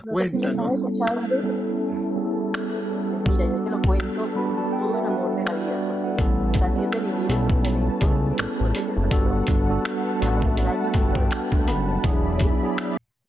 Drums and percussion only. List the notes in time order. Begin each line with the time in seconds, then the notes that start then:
1.07 finger snap
2.54 finger snap
3.26 kick
3.84 kick
4.00 finger snap
5.47 finger snap
6.19 kick, closed hi-hat
6.54 kick, closed hi-hat
6.92 finger snap, closed hi-hat
7.30 closed hi-hat
7.50 kick
7.65 closed hi-hat
8.01 kick, closed hi-hat
8.38 finger snap, closed hi-hat
8.75 closed hi-hat
9.11 kick, closed hi-hat
9.47 kick, closed hi-hat
9.85 finger snap, closed hi-hat
10.22 closed hi-hat
10.42 kick
10.57 closed hi-hat
10.94 kick, closed hi-hat
11.15 kick
11.31 finger snap, closed hi-hat
11.52 kick
11.68 closed hi-hat
12.04 kick, closed hi-hat
12.39 kick, closed hi-hat
12.78 finger snap, closed hi-hat